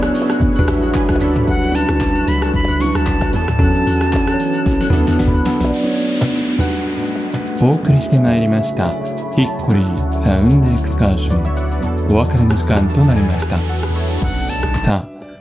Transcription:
Already playing: C#2 C#3 F#3 A3 C#4 E4 F#4 G#4 C#5
0.03 cross-stick, high agogo, shaker
0.15 open hi-hat, shaker
0.29 cross-stick, high agogo, shaker
0.41 kick, shaker
0.56 high agogo, shaker
0.68 A1 E5, cross-stick, open hi-hat, shaker
0.82 F#4, high agogo, shaker
0.95 E4 G#4 G#5, kick, clap, low woodblock, shaker
1.09 C#2 F#4 A4, kick, cross-stick, high agogo, shaker
1.20 D2 D3 F#3 A3 C#4 D4 E4 F#4 A4 B5, open hi-hat, shaker
1.36 mid tom, shaker
1.47 D2 F#5, kick, high agogo, shaker
1.63 shaker
1.74 A5, open hi-hat, high agogo, shaker
1.89 D2, cross-stick, shaker
2.00 kick, clap, shaker
2.15 high agogo, shaker
2.27 C#2 B5, open hi-hat, shaker
2.41 A5, cross-stick, high agogo, shaker
2.54 D2 B5, kick, shaker
2.68 C#2, high agogo, shaker
2.79 F#3 C#4 D4 E4 B4 C#6, open hi-hat, shaker
2.95 D2 A5, cross-stick, high agogo, shaker
3.07 C#2, kick, clap, low woodblock, shaker
3.21 kick, cross-stick, high agogo, shaker
3.32 E2 E3 F#3 B3 D4 E4 G#4 A4 A5, open hi-hat, shaker
3.42 A4
3.48 D2, cross-stick, mid tom, shaker
3.60 E2, kick, high agogo, shaker
3.75 shaker
3.86 E2, open hi-hat, high agogo, shaker
4.01 cross-stick, shaker
4.13 kick, clap, shaker
4.27 cross-stick, high agogo, shaker
4.40 open hi-hat, shaker
4.54 high agogo, shaker
4.66 B1, kick, snare, shaker
4.81 snare, high agogo, shaker
4.92 D2 F#3 B3 D4 E4 A4, open hi-hat, shaker
5.07 E2, snare, high agogo, shaker
5.19 D2, kick, snare, low woodblock, shaker
5.34 C#2, high agogo, shaker
5.45 F#3 B3 D4 E4 A4, snare, open hi-hat, shaker
5.60 B1, snare, shaker
5.70 F#3 A3 B3 C#4 D#4 A5, downlifter, shaker
5.74 D4 A4
5.81 D#4
5.87 shaker
6.00 shaker
6.14 shaker
6.25 F#5, shaker
6.40 shaker
6.52 shaker
6.67 shaker
6.79 shaker
6.93 shaker
7.05 shaker
7.20 shaker
7.32 F#5, shaker
7.47 shaker
7.58 shaker
7.73 shaker
7.82 C#3 F#3 A3 C#4 E4 F#4 G#4 C#5 E5, shaker
7.87 E4 G4
7.94 G#4
8.00 shaker
8.12 shaker
8.26 shaker
8.37 shaker
8.53 shaker
8.65 shaker
8.79 shaker
8.91 shaker
9.05 shaker
9.17 B5, shaker
9.32 shaker
9.44 A5, shaker
9.59 shaker
9.68 D3 F#3 A3 C#4 D4 E4 F#5, shaker
9.72 E4 A4
9.85 shaker
9.97 D2, shaker
10.12 shaker
10.24 shaker
10.39 shaker
10.50 shaker
10.65 shaker
10.77 shaker
10.91 shaker
11.03 shaker
11.18 shaker
11.30 B4 D5, shaker
11.45 C#5 E5, shaker
11.57 D5 F#5, shaker
11.71 B4 D5, shaker
11.80 E2 E3 F#3 B3 D4 A4, shaker
11.85 E4 A4
11.98 shaker
12.09 riser, shaker
12.24 shaker
12.37 shaker
12.50 cross-stick, shaker
12.62 shaker
12.77 cross-stick, shaker
12.89 A5, shaker
13.04 shaker
13.16 G#5, shaker
13.30 shaker
13.42 cross-stick, shaker
13.57 shaker
13.69 F#4 A4 F#5, shaker
13.83 G#4 B4, cross-stick, shaker
13.95 A4 C#5 E5, shaker
14.10 F#4 A4, shaker
14.21 B1 F#3 A3 B3 C#4 D#4 A4 F#5, kick, crash, impact, shaker
14.37 shaker
14.49 A5, open hi-hat, shaker
14.63 B1, cross-stick, shaker
14.75 kick, clap, shaker

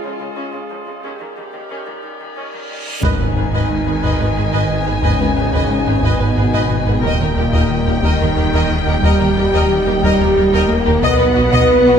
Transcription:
Already playing: G#3 C#4 F4 G#4
0.03 C#2 C#3 F3
0.19 C#3 G#3
0.36 C#2 C#3 C#4
0.53 C#2 C#3 G#3
0.70 C#2 C#3 F3
0.87 C#2 C#3 G#3
1.02 D#2 D#3 G3 C#4 D#4 G4 A#4, reverse cymbal
1.19 D#2 D#3 A#3
1.36 D#2 D#3 G3
1.53 D#3 A#3
1.70 D#2 D#3 C#4
1.86 D#3 A#3
2.03 D#2 D#3 G3
2.19 D#3 A#3
2.36 D#2 D#3 C#4
2.53 D#2 D#3 A#3
2.70 D#2 D#3 G3
2.86 D#2 D#3 A#3
3.01 G#1 G#2 D#3 B3 D#4 B4 D#5 G#5, taiko, impact
3.20 G#1 G#3 B4
3.36 G#1 G#2 G#4 B4
3.53 G#1 G#2 B4 D#5, taiko
3.71 G#3
3.87 G#1 G#2 G#4 B4
4.02 G#1 G#2 B4 D#5, taiko
4.20 G#1 G#2 B4
4.36 G#1 G#2 G#4 B4
4.53 G#1 G#2 B4 D#5
4.70 G#2
4.86 G#1 G#2 G#4 B4
5.02 G#1 G#2 C#3 C#4 B4 D#5, taiko
5.20 G#1 G#3 B4
5.36 G#1 G#2 G#4 B4
5.52 G#1 G#2 B4 D#5, taiko
5.71 G#3
5.86 G#1 G#2 G#4 B4
6.02 G#1 G#2 B2 B3 B4 D#5, taiko
6.20 G#1 G#2 B4
6.37 G#1 G#2 G#4 B4
6.53 G#1 G#2 B4 D#5
6.71 G#2
6.87 G#1 G#2 G#4 B4
7.02 D#1 D#2 A#2 D#3 G3 A#3 D#4 A#4 D#5 G5, taiko
7.20 D#2 D#3 A#4
7.37 D#2 G4 A#4
7.53 D#2 A#4 D#5, taiko
7.70 D#3
7.86 D#2 G4 A#4
8.03 D#2 D#3 D#4 A#4 D#5, taiko
8.20 D#2 A#4
8.37 D#2 G4 A#4
8.53 D#2 A#4 D#5
8.70 D#2
8.87 D#2 G4 A#4
9.03 D#2 G3 G4 A#4 D#5, taiko
9.19 D#2 D#3 A#4
9.36 D#2 G4 A#4
9.53 D#2 A#4 D#5, taiko
9.70 D#3
9.86 D#2 G4 A#4
10.02 D#2 G3 G4 A#4 D#5, taiko
10.19 D#2 A#4
10.36 D#2 G4 A#4
10.53 D#2 A#4 D#5
10.70 D#2 A#3 A#4
10.86 D#2 G4 A#4
11.02 B1 B2 D#3 F#3 B3 D#4 B4 D#5 F#5, taiko
11.19 B1 B3 B4 D#5
11.36 B1 B2 F#4 D#5
11.52 B1 B2 D#5, taiko
11.70 B3
11.86 B1 B2 F#4 D#5

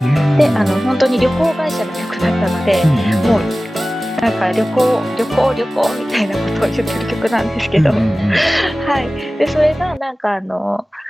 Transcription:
Already playing: G3 B3 D4 G4 B4 D5 F#5 B5
0.03 tambourine
0.15 G2 D3 G3 B3 D4 G4 B4 D5 E5, tambourine
0.40 G3 B3 D4 G4 B4, tambourine
0.54 tambourine
0.65 G3 B3 D4 G4 B4 D5, tambourine
0.69 B4 D5
0.80 tambourine
0.91 G3 B3 D4 G4 B4
1.05 tambourine
1.17 F1 F2 C3 F3 A3 C4 F4 A4 C5 A5, tambourine
1.21 A4
1.32 tambourine
1.42 F3 A3 C4 F4 A4, tambourine
1.48 C4
1.67 F3 A3 C4 F4, tambourine
1.71 A4 C5
1.92 F3 A3 C4 F4 A4, tambourine
1.97 F3 A3 C4 F4
2.07 tambourine
2.19 F2 C3 F3 A3 C4 F4 A4 C5 F#5, tambourine
2.25 A4
2.44 F3 A3 C4 F4 A4 A5, tambourine
2.49 C4 F4
2.60 F#5, tambourine
2.71 F3 A3 C4 F4 A4 C5 F5, tambourine
2.76 A4
2.86 E5
2.96 F3 A3 C4 F4 A4 F5, tambourine
3.02 C4
3.12 C#5, tambourine
3.23 A1 A2 E3 A3 C#4 E4 F#4 A4 C#5, tambourine
3.27 A4
3.38 tambourine
3.48 A3 C#4 E4 F#4 A4, tambourine
3.73 E3 A3 C#4 E4 F#4 A4 C#5 F#5, tambourine
3.78 A4
3.90 tambourine
4.00 A3 C#4 E4 F#4 A4, tambourine
4.05 A2
4.15 tambourine
4.25 A2 E3 A3 C#4 E4 F#4 A4 C#5 E5, tambourine
4.29 A4
4.52 C#4 E4 F#4 A4, tambourine
4.56 A3
4.67 tambourine
4.77 A2 E3 A3 C#4 E4 F#4 A4 C#5, tambourine
4.82 A4
4.92 tambourine
5.03 A3 C#4 E4 F#4 A4, tambourine
5.19 tambourine
5.29 D2 D3 A3 D4 F#4 A4 D5, tambourine
5.34 A4
5.44 tambourine
5.56 A3 D4 F#4 A4
5.71 tambourine
5.82 D3 A3 D4 F#4 A4 D5, tambourine
5.97 tambourine
6.08 D3 A3 D4 F#4 A4, tambourine
6.22 tambourine
6.32 A1 A2 E3 A3 C#4 E4 A4 C#5, tambourine
6.38 A4
6.49 tambourine
6.59 A3 C#4 E4 A4, tambourine
6.75 tambourine
6.85 A2 E3 A3 C#4 E4 A4 C#5, tambourine
6.89 A4
7.01 tambourine
7.11 A3 C#4 E4 A4, tambourine
7.27 tambourine
7.38 E1 E2 B2 E3 G#3 C#4 E4 G#4 C#5
7.64 E3 G#3 C#4 E4
7.89 E3 G#3 C#4 E4 G#4 C#5 E5
8.15 E3 G#3 C#4 E4 C#5 E5
8.42 E1 E2 B2 E3 G#3 C#4 E4 G#4 C#5
8.67 E3 G#3 C#4 E4
8.72 C#5
8.93 E1 E3 G#3 C#4 E4 G#4 C#5
9.19 E3 G#3 C#4 E4
9.45 E1 E2 B2 E3 G#3 C#4 E4 G#4 C#5
9.72 E3 G#3 C#4 E4

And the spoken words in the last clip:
うんで、あの、本当に旅行会社の曲だったので、うんうんうん。もうなんか旅行、旅行、旅行みたいなことを言ってる曲なんですけど、うんうんうんはい。で、それがなんかあの、